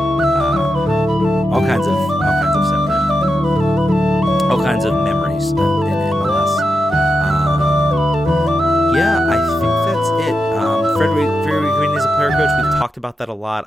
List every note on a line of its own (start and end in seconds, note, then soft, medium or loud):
0.00 0.24 C#2 medium
0.00 3.17 A3 soft
0.00 0.27 B3 soft
0.00 0.24 C#4 soft
0.00 0.53 E4 medium
0.00 0.21 C#6 medium
0.18 1.58 D2 medium
0.18 0.42 E5 medium
0.18 0.25 F#6 medium
0.24 0.42 E6 loud
0.40 0.53 D5 medium
0.40 0.54 D6 medium
0.52 1.18 F#3 soft
0.52 1.19 D4 soft
0.52 1.19 E4 soft
0.52 0.57 E5 medium
0.52 0.57 E6 medium
0.56 0.74 C#5 medium
0.56 0.77 C#6 medium
0.75 0.88 B4 medium
0.75 0.87 B5 medium
0.86 1.58 A2 medium
0.86 1.19 A4 medium
0.86 1.07 A5 medium
1.08 1.21 B5 medium
1.19 1.58 F#3 soft
1.19 1.87 D4 soft
1.19 3.21 E4 soft
1.19 1.40 A4 medium
1.19 1.26 B5 medium
1.25 1.42 A5 medium
1.53 2.25 G2 medium
1.53 1.77 G4 medium
1.53 1.77 G5 medium
1.75 1.90 B4 medium
1.75 1.81 C#6 medium
1.80 2.11 B5 medium
1.86 2.53 G3 soft
1.86 2.54 B3 soft
1.86 2.54 D4 soft
1.86 2.08 C#5 medium
2.08 2.19 D5 medium
2.08 2.23 D6 medium
2.19 2.87 D2 medium
2.19 2.43 F#5 medium
2.19 2.44 F#6 loud
2.42 2.56 E5 medium
2.42 2.56 E6 medium
2.54 2.93 G3 soft
2.54 5.65 B3 soft
2.54 3.21 D4 medium
2.54 2.89 D5 medium
2.54 2.88 D6 medium
2.87 4.27 D2 medium
2.87 3.10 E5 medium
2.87 3.12 E6 loud
3.09 3.23 D5 medium
3.09 3.25 D6 medium
3.21 3.87 F#3 soft
3.21 3.88 D4 soft
3.21 3.89 E4 soft
3.21 3.42 C#5 medium
3.21 3.29 E6 medium
3.28 3.46 C#6 medium
3.42 3.58 B4 medium
3.42 3.56 B5 medium
3.55 4.27 A2 medium
3.55 3.78 A4 medium
3.55 3.61 B5 medium
3.60 3.79 A5 medium
3.77 3.90 B4 medium
3.77 3.88 B5 medium
3.88 4.27 F#3 soft
3.88 4.28 D4 soft
3.88 4.57 E4 medium
3.88 4.22 A4 medium
3.88 3.93 B5 medium
3.92 4.24 A5 medium
4.22 4.95 C#2 medium
4.22 4.28 E5 medium
4.22 4.58 C#6 loud
4.27 4.57 C#5 medium
4.55 5.23 A3 soft
4.55 4.96 C#4 soft
4.55 5.23 E4 soft
4.55 4.78 A4 medium
4.55 4.61 B5 medium
4.60 4.91 A5 medium
4.77 4.91 C#5 medium
4.89 5.62 D2 medium
4.89 5.34 D5 medium
4.89 5.27 D6 medium
5.23 5.90 A3 soft
5.23 5.90 D4 soft
5.23 7.85 E4 medium
5.57 6.96 G2 medium
5.57 5.79 B4 medium
5.57 5.79 B5 medium
5.77 5.89 A4 medium
5.77 5.83 B5 medium
5.82 6.13 A5 medium
5.90 6.23 A3 soft
5.90 6.24 D4 soft
5.90 6.24 G4 soft
5.90 6.25 B4 medium
5.90 5.94 C#5 medium
6.12 6.26 C#6 medium
6.23 6.57 A3 soft
6.23 6.58 D4 soft
6.23 6.58 G4 medium
6.23 6.58 D5 medium
6.23 6.30 E6 medium
6.29 6.60 D6 loud
6.57 7.25 A3 medium
6.57 7.25 D4 soft
6.57 7.32 G4 medium
6.57 6.92 E5 medium
6.57 6.63 F#6 medium
6.62 6.91 E6 loud
6.90 8.31 D2 medium
6.90 7.23 F#5 loud
6.90 7.25 F#6 loud
7.24 7.58 A3 soft
7.24 7.59 D4 soft
7.24 7.59 F#4 medium
7.24 7.48 E5 medium
7.24 7.31 F#6 medium
7.30 7.48 E6 medium
7.46 7.57 D5 medium
7.46 7.59 D6 medium
7.58 7.92 A3 soft
7.58 7.92 D4 soft
7.58 7.92 F#4 medium
7.58 7.93 D5 medium
7.58 7.95 D6 loud
7.91 11.25 A3 medium
7.91 10.00 D4 soft
7.91 8.66 F#4 soft
7.91 8.15 B4 medium
7.91 7.98 C#6 medium
7.97 8.15 B5 loud
8.13 8.27 A4 medium
8.13 8.26 A5 medium
8.25 9.65 E2 medium
8.25 8.48 B4 medium
8.25 8.49 B5 loud
8.47 8.60 D5 medium
8.47 8.61 D6 loud
8.59 8.92 B3 soft
8.59 8.93 E4 soft
8.59 8.93 G4 medium
8.59 8.93 E5 medium
8.59 8.96 E6 medium
8.93 9.26 B3 soft
8.93 9.27 E4 soft
8.93 9.27 G4 medium
8.93 9.17 G5 medium
8.93 9.17 G6 loud
9.15 9.25 F#5 medium
9.15 9.28 F#6 medium
9.26 12.37 B3 soft
9.26 9.94 E4 soft
9.26 11.28 G4 medium
9.26 9.42 E5 medium
9.26 9.32 F#6 medium
9.31 9.50 E6 medium
9.42 9.50 E5 medium
9.48 9.62 D5 medium
9.48 9.60 D6 medium
9.60 11.00 A2 medium
9.60 9.96 C#5 medium
9.60 9.92 C#6 loud
9.94 10.27 C#4 soft
9.94 10.28 E4 soft
9.94 10.28 A4 soft
9.94 10.28 B4 medium
9.94 10.29 B5 medium
10.27 10.61 C#4 soft
10.27 10.62 E4 soft
10.27 10.62 A4 medium
10.27 10.33 B4 medium
10.27 10.63 A5 medium
10.32 10.60 A4 medium
10.61 11.34 C#4 soft
10.61 12.82 E4 soft
10.61 11.28 A4 soft
10.61 10.92 C#5 medium
10.61 10.67 E6 medium
10.66 10.83 C#6 medium
10.84 10.97 E6 medium
10.94 12.34 G2 medium
10.94 11.14 B4 medium
10.94 11.18 B5 medium
11.15 11.47 A4 medium
11.15 11.23 B5 medium
11.22 11.52 A5 loud
11.28 11.60 D4 soft
11.28 11.61 G4 soft
11.28 11.62 A4 medium
11.50 11.61 C#5 medium
11.50 11.64 C#6 medium
11.61 11.94 D4 soft
11.61 11.94 G4 soft
11.61 11.95 A4 soft
11.61 11.97 D5 medium
11.61 11.98 D6 medium
11.94 12.62 D4 medium
11.94 12.69 G4 soft
11.94 12.63 A4 medium
11.94 12.30 E5 medium
11.94 12.01 F#6 medium
12.00 12.30 E6 loud
12.29 12.82 D2 medium
12.29 12.63 F#5 medium
12.29 12.35 A6 loud
12.34 12.65 F#6 loud
12.62 12.82 D4 soft
12.62 12.82 F#4 soft
12.62 12.82 A4 medium
12.62 12.82 E5 medium
12.62 12.82 E6 medium